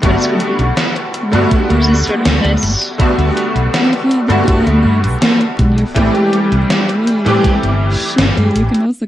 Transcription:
<<
  \new Staff \with { instrumentName = "Electric grand piano" } { \time 4/4 \key g \major \tempo 4 = 81 <d g a b fis'>4.~ <d g a b fis'>16 <d g a b fis'>2~ <d g a b fis'>16 | <d g a b fis'>4.~ <d g a b fis'>16 <d g a b fis'>2~ <d g a b fis'>16 | <e g a c' g'>4.~ <e g a c' g'>16 <e g a c' g'>2~ <e g a c' g'>16 | }
  \new Staff \with { instrumentName = "Fretless electric bass" } { \clef bass \time 4/4 \key g \major g,,16 r8 b,,16 r8. g,16 r16 d,8 r16 d,16 d,16 g,,16 r16 | r16 d,16 r16 b,,16 r8. g,16 g,,16 d,16 g,16 b,,16 r8 b,,16 r16 | a,,16 r8 c,16 r8. a,16 r16 g,,8 r16 g,,16 g,16 a,,16 r16 | }
  \new DrumStaff \with { instrumentName = "Drums" } \drummode { \time 4/4 <hh bd>16 hh16 hh16 hh16 <hh sn>16 hh16 hh16 hh16 <hh bd>16 hh8 hh16 <hh sn>16 hh16 hh16 hh16 | <hh bd>16 hh16 hh16 hh16 <hh sn>16 hh16 hh16 hh16 <hh bd>16 hh8 hh16 <hh sn>16 hh16 <hh bd>16 hh16 | <hh bd>16 hh16 hh16 hh16 <hh sn>16 hh16 hh16 hh16 <hh bd>16 hh8 hh16 <hh sn>16 hh16 hh16 hh16 | }
>>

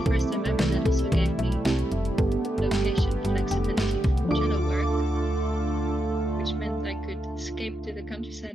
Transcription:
<<
  \new Staff \with { instrumentName = "Synth bell" } { \time 4/4 \key d \dorian \tempo 4 = 113 r1 | r1 | d'''2. r4 | r1 | }
  \new Staff \with { instrumentName = "FM electric piano" } { \time 4/4 \key d \dorian <c' e' a'>2. <c' e' g'>4 | <b g' a'>1 | <d' f' a'>1~ | <d' f' a'>1 | }
  \new Staff \with { instrumentName = "Synth pluck" } { \time 4/4 \key d \dorian e8 c'8 e8 a'8 e8 e''8 r4 | g8 b8 g8 a'8 g8 g''8 r4 | <f d' a'>1~ | <f d' a'>1 | }
  \new Staff \with { instrumentName = "Analog synth pad" } { \time 4/4 \key d \dorian <c g a e'>1 | <d b g'>1 | <d a f' a'>1~ | <d a f' a'>1 | }
  \new Staff \with { instrumentName = "FM bass" } { \clef bass \time 4/4 \key d \dorian c,8 r16 c,16 c,8 c,8 c,8 b,,8 c,8 f,,8 | g,,8 r16 g,,16 g,,8 g,,8 g,,8 f,,8 g,,8 c,8 | d,1~ | d,1 | }
  \new DrumStaff \with { instrumentName = "Drums" } \drummode { \time 4/4 <hh bd>16 hh16 hh16 hh16 <hh sn>16 hh16 <hh bd>16 hh16 <hh bd>16 hh16 hh16 hh16 <hh sn>16 hh16 hh16 hh16 | <hh bd>16 hh16 hh16 hh16 <hh sn>16 hh16 <hh bd>16 hh16 hh16 hh16 hh16 hh16 <hh sn>16 hh16 <hh bd>16 hh16 | r4 r4 r4 r4 | r4 r4 r4 r4 | }
>>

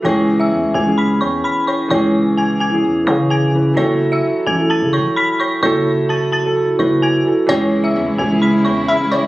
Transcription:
<<
  \new Staff \with { instrumentName = "Synth bell" } { \time 4/4 \key cis \minor \tempo 4 = 129 <cis'' cis'''>8. <e'' e'''>8. <gis'' gis'''>8 <b'' b'''>8 <cis'' cis'''>8 <b'' b'''>8 <cis'' cis'''>8 | <cis'' cis'''>4 <gis'' gis'''>8 <gis'' gis'''>8 r8 <cis'' cis'''>8 <gis'' gis'''>8 r8 | <cis'' cis'''>8. <e'' e'''>8. <gis'' gis'''>8 <a'' a'''>8 <cis'' cis'''>8 <b'' b'''>8 <cis'' cis'''>8 | <cis'' cis'''>4 <a'' a'''>8 <a'' a'''>8 r8 <cis'' cis'''>8 <gis'' gis'''>8 r8 |
<cis'' cis'''>8. <e'' e'''>8. <gis'' gis'''>8 <b'' b'''>8 <cis'' cis'''>8 <b'' b'''>8 <cis'' cis'''>8 | }
  \new Staff \with { instrumentName = "Synth pluck" } { \time 4/4 \key cis \minor r1 | r1 | r1 | r1 |
cis''2 r4 e''8 d''8 | }
  \new Staff \with { instrumentName = "Grand piano" } { \time 4/4 \key cis \minor <e cis' gis'>4. r16 <e cis' gis'>4.~ <e cis' gis'>16 r8 | <e cis' gis'>4. r16 <e cis' gis'>8. <e cis' gis'>4 <e cis' b'>8 | <fis e' a'>4. r16 <fis e' a'>4.~ <fis e' a'>16 r8 | <fis e' a'>4. r16 <fis e' a'>8. <fis e' b'>4 <fis e' a'>8 |
<e cis' gis'>4. r16 <e cis' gis'>4.~ <e cis' gis'>16 r8 | }
  \new Staff \with { instrumentName = "String section" } { \clef bass \time 4/4 \key cis \minor r1 | r1 | r1 | r1 |
<cis gis e'>1 | }
  \new Staff \with { instrumentName = "808-style bass" } { \clef bass \time 4/4 \key cis \minor cis,4 e,16 cis,16 cis,4 e,8 r4 | cis,2 e,8 cis4. | fis,,4 r8 a,,8. cis16. a,,16. r4 | fis,,2~ fis,,8 fis,,4 r8 |
cis,4 e,16 cis,16 cis,4 e,8 r4 | }
>>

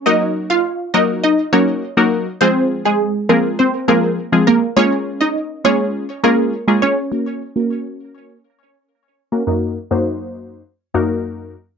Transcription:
<<
  \new Staff \with { instrumentName = "Synth pluck" } { \time 4/4 \key ges \lydian \tempo 4 = 102 <ees' ees''>8 r16 <f' f''>8 r16 <ees' ees''>16 r16 <ees' ees''>8 <des' des''>16 r4 r16 | <c' c''>8 r16 <aes aes'>8 r16 <bes bes'>16 r16 <c' c''>8 <bes bes'>16 r8. <bes bes'>16 r16 | <des' des''>8 r16 <ees' ees''>8 r16 <des' des''>16 r8. <bes bes'>16 r8. <des' des''>16 r16 | r1 |
r1 | }
  \new Staff \with { instrumentName = "Synth stab" } { \time 4/4 \key ges \lydian <ges bes ees' ges' bes'>4 r8 <ges bes ees' ges' bes'>8. r16 <ges bes ees' ges' bes'>8 r16 <ges bes ees' ges' bes'>8 r16 | <f aes c' f' aes'>4 r8 <f aes c' f' aes'>8. r16 <f aes c' f' aes'>8 r16 <f aes c' f' aes'>8 r16 | <aes bes des' f' aes'>4 r8 <aes bes des' f' aes'>8. r16 <aes bes des' f' aes'>8 r16 <aes bes des' f' aes'>8 r16 | <bes des' ges' bes'>8 r16 <bes des' ges' bes'>4. r4. <bes des' ges' bes'>16 |
<ges, bes ees' ges' bes'>8 r16 <ges, bes ees' ges' c''>4~ <ges, bes ees' ges' c''>16 r8 <ges, bes ees' ges' bes'>4 r8 | }
>>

